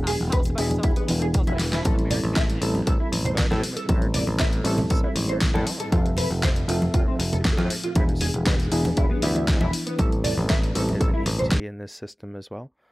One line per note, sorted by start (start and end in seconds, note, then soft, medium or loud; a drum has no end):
0.00 0.15 E1 medium
0.00 0.55 E3 medium
0.00 0.55 B3 medium
0.00 0.56 D4 medium
0.00 0.56 G#4 medium
0.07 0.14 G#4 medium
0.07 open hi-hat loud
0.20 0.53 E1 medium
0.20 high conga medium
0.32 0.37 B4 medium
0.32 kick loud
0.32 closed hi-hat medium
0.45 closed hi-hat medium
0.58 0.78 E1 medium
0.58 1.06 E3 medium
0.58 1.07 B3 medium
0.58 1.07 D4 medium
0.58 0.65 E4 medium
0.58 1.07 G#4 loud
0.58 open hi-hat medium
0.71 closed hi-hat soft
0.71 high conga medium
0.83 0.94 E1 medium
0.83 0.90 E4 medium
0.83 kick loud
0.83 closed hi-hat medium
0.96 1.03 B3 medium
0.96 closed hi-hat soft
1.08 1.42 E1 medium
1.08 1.82 E3 medium
1.08 1.82 B3 medium
1.08 1.83 D4 medium
1.08 1.83 E4 medium
1.08 open hi-hat medium
1.08 high conga medium
1.22 1.26 G#4 medium
1.22 closed hi-hat soft
1.34 kick loud
1.34 closed hi-hat medium
1.47 1.80 E1 medium
1.47 1.57 E4 medium
1.47 closed hi-hat soft
1.47 high conga medium
1.59 snare medium
1.59 open hi-hat medium
1.73 1.79 E4 medium
1.73 snare medium
1.73 closed hi-hat medium
1.85 2.19 A1 medium
1.85 2.58 G3 medium
1.85 2.59 C4 medium
1.85 2.59 E4 medium
1.85 1.92 A4 medium
1.85 2.59 A4 medium
1.85 kick loud
1.85 closed hi-hat medium
1.85 high conga medium
1.99 closed hi-hat soft
2.11 2.17 D5 medium
2.11 open hi-hat loud
2.11 low conga medium
2.23 2.56 A1 medium
2.23 high conga medium
2.36 2.40 E5 medium
2.36 kick loud
2.36 snare loud
2.36 closed hi-hat medium
2.50 closed hi-hat medium
2.61 2.81 A1 medium
2.61 3.86 G3 medium
2.61 3.86 C4 medium
2.61 3.86 E4 medium
2.61 2.68 A4 medium
2.61 3.87 A4 medium
2.61 open hi-hat loud
2.75 high conga medium
2.87 2.97 A1 medium
2.87 2.94 A4 medium
2.87 kick loud
2.87 closed hi-hat medium
3.00 3.06 E4 medium
3.12 3.46 A1 medium
3.12 open hi-hat loud
3.12 high conga medium
3.25 3.29 C5 medium
3.25 closed hi-hat soft
3.25 low conga medium
3.38 kick loud
3.38 snare loud
3.38 closed hi-hat medium
3.51 3.60 A2 medium
3.51 3.60 A4 medium
3.51 snare soft
3.51 high conga medium
3.63 open hi-hat loud
3.77 3.83 A4 medium
3.77 closed hi-hat medium
3.88 4.22 A1 medium
3.88 4.62 G3 medium
3.88 4.62 C4 medium
3.88 4.62 E4 medium
3.88 3.95 A4 medium
3.88 4.63 A4 medium
3.88 kick loud
3.88 closed hi-hat medium
3.88 high conga medium
4.02 closed hi-hat soft
4.14 4.21 D5 medium
4.14 open hi-hat loud
4.14 low conga medium
4.27 4.60 A1 medium
4.27 high conga medium
4.39 4.44 E5 medium
4.39 kick loud
4.39 snare loud
4.39 closed hi-hat medium
4.53 closed hi-hat soft
4.64 4.84 A1 loud
4.64 5.89 G3 medium
4.64 5.89 C4 medium
4.64 5.89 E4 medium
4.64 4.72 A4 medium
4.64 5.90 A4 loud
4.64 open hi-hat loud
4.78 high conga medium
4.78 low conga medium
4.90 5.00 A1 medium
4.90 4.97 A4 medium
4.90 kick loud
4.90 closed hi-hat medium
5.04 5.10 E4 medium
5.15 5.49 A1 medium
5.15 open hi-hat loud
5.15 high conga medium
5.29 5.33 C5 medium
5.29 closed hi-hat soft
5.41 kick loud
5.41 snare loud
5.41 closed hi-hat medium
5.54 5.64 A2 medium
5.54 5.64 A4 loud
5.54 high conga medium
5.67 open hi-hat loud
5.80 5.86 A4 loud
5.80 closed hi-hat medium
5.91 6.26 F1 medium
5.91 6.65 F3 medium
5.91 6.65 C4 medium
5.91 5.99 F4 medium
5.91 6.66 A4 medium
5.91 6.66 E5 medium
5.91 kick loud
5.91 closed hi-hat medium
5.91 high conga loud
6.06 closed hi-hat soft
6.17 6.24 B4 medium
6.17 open hi-hat loud
6.17 low conga medium
6.30 6.63 F1 medium
6.30 high conga medium
6.43 6.47 C5 medium
6.43 kick loud
6.43 snare loud
6.43 closed hi-hat medium
6.56 closed hi-hat soft
6.68 6.88 F1 medium
6.68 7.92 F3 medium
6.68 7.93 C4 medium
6.68 6.75 F4 medium
6.68 7.93 A4 medium
6.68 7.93 E5 medium
6.68 open hi-hat loud
6.82 high conga medium
6.94 7.04 F1 medium
6.94 7.01 F4 medium
6.94 kick loud
6.94 closed hi-hat medium
7.08 7.14 C4 medium
7.19 7.52 F1 medium
7.19 open hi-hat loud
7.19 high conga medium
7.33 7.36 A4 medium
7.33 closed hi-hat soft
7.33 low conga medium
7.45 kick loud
7.45 snare loud
7.45 closed hi-hat medium
7.58 7.67 F2 medium
7.58 7.67 F4 medium
7.58 snare soft
7.58 high conga medium
7.70 open hi-hat loud
7.83 7.90 F4 medium
7.83 closed hi-hat soft
7.95 8.29 E1 medium
7.95 8.69 E3 medium
7.95 8.69 B3 medium
7.95 8.69 D4 medium
7.95 8.02 E4 medium
7.95 8.70 G#4 medium
7.95 kick loud
7.95 closed hi-hat medium
7.95 high conga loud
8.09 closed hi-hat soft
8.21 8.28 G#4 medium
8.21 open hi-hat loud
8.21 low conga medium
8.34 8.67 E1 medium
8.34 closed hi-hat soft
8.34 high conga medium
8.46 8.51 B4 medium
8.46 kick loud
8.46 snare loud
8.46 closed hi-hat medium
8.60 closed hi-hat soft
8.71 8.91 E1 medium
8.71 9.20 E3 medium
8.71 9.20 B3 medium
8.71 9.20 D4 medium
8.71 8.78 E4 medium
8.71 9.21 G#4 loud
8.71 open hi-hat loud
8.85 high conga medium
8.85 low conga medium
8.97 9.07 E1 medium
8.97 9.04 E4 medium
8.97 kick loud
8.97 closed hi-hat medium
9.11 9.17 B3 medium
9.22 9.56 D2 medium
9.22 9.96 E3 medium
9.22 9.96 B3 medium
9.22 9.96 D4 medium
9.22 9.27 E4 medium
9.22 9.97 E4 medium
9.22 open hi-hat loud
9.22 high conga medium
9.36 9.42 E5 medium
9.36 closed hi-hat soft
9.48 kick loud
9.48 snare loud
9.48 closed hi-hat medium
9.61 9.71 E1 medium
9.61 9.70 E4 loud
9.61 high conga medium
9.73 open hi-hat loud
9.87 9.96 B3 medium
9.87 closed hi-hat soft
9.98 10.32 A1 medium
9.98 10.72 G3 medium
9.98 10.72 C4 medium
9.98 10.73 E4 medium
9.98 10.05 A4 medium
9.98 10.73 A4 medium
9.98 kick loud
9.98 closed hi-hat medium
9.98 high conga loud
10.12 closed hi-hat soft
10.24 10.31 D5 medium
10.24 open hi-hat loud
10.24 low conga medium
10.37 10.70 A1 medium
10.37 high conga medium
10.50 10.54 E5 medium
10.50 kick loud
10.50 snare loud
10.50 closed hi-hat medium
10.63 closed hi-hat soft
10.74 10.95 A1 loud
10.74 11.60 G3 medium
10.74 11.60 C4 medium
10.74 11.60 E4 medium
10.74 10.82 A4 medium
10.74 11.60 A4 medium
10.74 open hi-hat medium
10.89 high conga medium
11.00 11.11 A1 medium
11.00 11.07 A4 medium
11.00 kick loud
11.00 closed hi-hat medium
11.14 11.20 E4 medium
11.26 11.59 A1 medium
11.26 open hi-hat medium
11.26 high conga medium
11.39 11.43 C5 medium
11.39 closed hi-hat soft
11.39 low conga medium
11.51 kick loud
11.51 snare loud
11.51 closed hi-hat medium